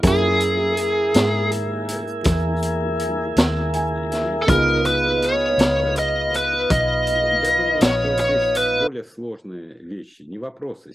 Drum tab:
HH |xxxxxxxxxxxx|xxxxxxxxxxxx|
SD |---o--o--o-o|---o-----o--|
BD |o-----o-----|o-----o-----|